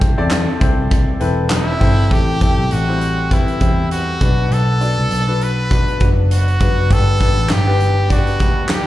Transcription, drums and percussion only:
0.01 kick, closed hi-hat
0.31 snare, clap, closed hi-hat
0.61 kick, closed hi-hat
0.91 kick, closed hi-hat
1.20 closed hi-hat
1.50 snare, clap, closed hi-hat
1.80 kick, snare, open hi-hat
2.11 kick, closed hi-hat
2.41 kick, closed hi-hat
2.71 closed hi-hat
3.01 closed hi-hat
3.31 kick, closed hi-hat
3.48 closed hi-hat
3.60 kick, closed hi-hat
3.91 closed hi-hat
4.21 kick, closed hi-hat
4.51 closed hi-hat
4.81 closed hi-hat
5.11 closed hi-hat
5.41 closed hi-hat
5.71 kick, closed hi-hat
5.88 closed hi-hat
6.00 kick, closed hi-hat
6.31 closed hi-hat
6.48 closed hi-hat
6.60 kick, closed hi-hat
6.91 kick, closed hi-hat
7.20 kick, closed hi-hat
7.49 snare, clap, closed hi-hat
7.80 closed hi-hat
8.10 kick, closed hi-hat
8.27 closed hi-hat
8.39 kick, closed hi-hat
8.69 snare, clap, closed hi-hat

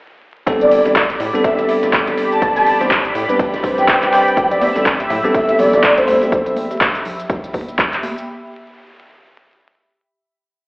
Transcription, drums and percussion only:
0.47 kick, closed hi-hat, ride, shaker
0.61 closed hi-hat, shaker
0.71 open hi-hat, ride
0.85 ride, shaker
0.96 kick, snare, clap, closed hi-hat, ride, shaker
1.10 closed hi-hat, ride, shaker
1.20 open hi-hat, ride
1.35 shaker
1.44 kick, closed hi-hat, ride, shaker
1.59 closed hi-hat, ride, shaker
1.69 open hi-hat, ride
1.83 snare, closed hi-hat, shaker
1.93 kick, snare, clap, closed hi-hat, open hi-hat, shaker
2.07 closed hi-hat, ride, shaker
2.18 open hi-hat, ride
2.32 shaker
2.42 kick, closed hi-hat, ride, shaker
2.56 snare, closed hi-hat, shaker
2.66 open hi-hat, ride
2.81 snare, shaker
2.91 kick, snare, clap, closed hi-hat, ride, shaker
3.05 closed hi-hat, shaker
3.15 open hi-hat, ride
3.29 closed hi-hat, shaker
3.39 kick, closed hi-hat, ride, shaker
3.54 snare, closed hi-hat, shaker
3.64 kick, snare, open hi-hat, ride
3.78 snare, closed hi-hat, shaker
3.88 kick, snare, clap, closed hi-hat, ride, shaker
4.03 clap, closed hi-hat, shaker
4.13 snare, open hi-hat, ride
4.27 shaker
4.37 kick, closed hi-hat, ride, shaker
4.51 closed hi-hat, low conga, shaker
4.61 open hi-hat, ride, muted conga, high conga
4.76 ride, muted conga, shaker
4.86 kick, snare, clap, closed hi-hat, ride, shaker
5.00 closed hi-hat, ride, shaker
5.10 open hi-hat, ride, low conga
5.25 shaker
5.35 kick, closed hi-hat, ride, shaker
5.49 closed hi-hat, ride, shaker
5.59 open hi-hat, ride, muted conga, high conga, low conga
5.73 snare, closed hi-hat, shaker
5.83 kick, snare, clap, closed hi-hat, open hi-hat, shaker
5.98 closed hi-hat, ride, shaker
6.08 open hi-hat, ride, high conga
6.22 muted conga, shaker
6.32 kick, closed hi-hat, shaker
6.46 closed hi-hat, low conga, shaker
6.56 open hi-hat, muted conga, high conga
6.71 muted conga, shaker
6.81 kick, clap, closed hi-hat, shaker
6.95 closed hi-hat, shaker
7.05 open hi-hat, low conga
7.20 closed hi-hat, shaker
7.30 kick, closed hi-hat, shaker
7.44 closed hi-hat, shaker
7.53 kick, open hi-hat, high conga
7.68 closed hi-hat, shaker
7.79 kick, clap, closed hi-hat, shaker
7.93 clap, closed hi-hat, shaker
8.03 open hi-hat, high conga
8.18 shaker

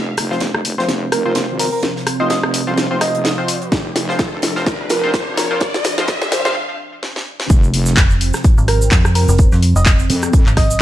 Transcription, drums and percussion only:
0.17 cross-stick, closed hi-hat, open hi-hat
0.32 snare
0.40 snare, closed hi-hat
0.55 cross-stick
0.65 closed hi-hat, open hi-hat
0.79 snare
0.89 snare, closed hi-hat
1.12 cross-stick, closed hi-hat, open hi-hat
1.35 snare, closed hi-hat
1.59 open hi-hat
1.83 snare, closed hi-hat
1.96 snare
2.07 cross-stick, closed hi-hat, open hi-hat
2.30 snare, closed hi-hat
2.43 cross-stick
2.54 closed hi-hat, open hi-hat
2.78 snare, closed hi-hat
3.01 cross-stick, snare, closed hi-hat, open hi-hat
3.15 closed hi-hat
3.25 snare, closed hi-hat
3.48 snare, closed hi-hat, open hi-hat
3.62 closed hi-hat
3.72 kick, snare, closed hi-hat
3.96 snare, closed hi-hat, open hi-hat
4.09 snare
4.19 kick, snare, closed hi-hat
4.42 snare, closed hi-hat, open hi-hat
4.56 snare
4.66 kick, snare, closed hi-hat
4.90 snare, closed hi-hat, open hi-hat
5.14 kick, snare, closed hi-hat
5.37 snare, closed hi-hat, open hi-hat
5.61 kick, snare, closed hi-hat
5.74 snare
5.84 snare, closed hi-hat, open hi-hat
5.98 snare
6.08 kick, snare, closed hi-hat
6.22 snare
6.32 snare, closed hi-hat, open hi-hat
6.45 snare
7.03 snare
7.16 snare
7.40 snare
7.50 kick, closed hi-hat, shaker
7.63 shaker
7.74 closed hi-hat, open hi-hat
7.86 snare, shaker
7.97 kick, snare, clap, closed hi-hat, shaker
8.10 shaker
8.21 closed hi-hat, open hi-hat
8.33 cross-stick, snare, shaker
8.44 kick, closed hi-hat, shaker
8.58 shaker
8.68 cross-stick, closed hi-hat, open hi-hat
8.81 shaker
8.91 kick, snare, clap, closed hi-hat, shaker
9.05 cross-stick, shaker
9.15 open hi-hat
9.28 shaker
9.38 kick, closed hi-hat, shaker
9.52 snare, shaker
9.62 closed hi-hat, open hi-hat
9.76 shaker
9.86 kick, snare, clap, closed hi-hat, shaker
9.99 shaker
10.10 closed hi-hat, open hi-hat
10.22 cross-stick, shaker
10.33 kick, closed hi-hat, shaker
10.46 clap, shaker
10.57 kick, cross-stick, snare, closed hi-hat, open hi-hat
10.70 closed hi-hat, shaker

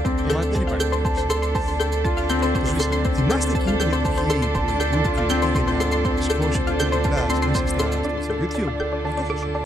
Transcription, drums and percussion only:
0.05 kick, shaker
0.18 shaker
0.30 shaker
0.42 shaker
0.55 kick, shaker
0.69 shaker
0.80 shaker
0.93 shaker
1.05 kick, shaker
1.18 shaker
1.30 shaker
1.43 shaker
1.55 kick, shaker
1.68 shaker
1.80 shaker
1.92 shaker
2.05 kick, shaker
2.17 shaker
2.29 shaker
2.43 shaker
2.55 kick, shaker
2.67 shaker
2.79 shaker
2.92 shaker
3.05 kick, shaker
3.17 shaker
3.30 shaker
3.43 shaker
3.55 kick, shaker
3.68 shaker
3.81 shaker
3.93 shaker
4.05 kick, shaker
4.17 shaker
4.30 shaker
4.42 shaker
4.55 kick, shaker
4.68 shaker
4.80 shaker
4.93 shaker
5.05 kick, shaker
5.17 shaker
5.29 shaker
5.42 shaker
5.55 kick, shaker
5.67 shaker
5.81 shaker
5.91 shaker
6.05 kick, shaker
6.17 shaker
6.30 shaker
6.42 shaker
6.54 kick, shaker
6.67 shaker
6.80 shaker
6.93 shaker
7.04 kick, shaker
7.17 shaker
7.30 shaker
7.42 shaker
7.54 kick, shaker
7.67 shaker
7.79 shaker
7.92 shaker

